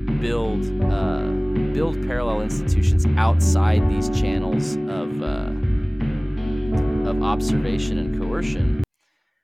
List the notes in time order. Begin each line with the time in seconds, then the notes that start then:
Already playing: F#1 G3 B3 D4 F#4
0.07 snare, ride
0.44 G3 B3 D4 F#4, open hi-hat
0.65 ride
0.80 G3 B3 D4, kick, ride
0.85 F#4
1.18 ride
1.55 snare, ride
1.76 snare
1.92 ride
2.13 E1, ride
2.30 ride
2.51 snare
2.67 E2, kick, ride
2.87 kick
3.04 snare, ride
3.25 snare
3.40 G3 B3 D4 F#4, snare, ride
3.62 snare
3.75 E1 A3 B3 D4, kick, ride
3.80 F#4
4.15 kick, ride
4.52 snare, ride
4.72 ride
4.89 snare, ride
5.10 snare
5.26 F#1, ride
5.63 kick, ride
5.83 ride
6.00 snare, ride
6.36 A3 B3 D4 F#4, open hi-hat
6.57 ride
6.72 A3 B3 D4, kick, ride
6.77 F#4
7.11 ride
7.48 snare, ride
7.69 snare
7.85 ride
8.05 E1, ride
8.22 ride
8.43 snare
8.59 kick, ride
8.79 D1, kick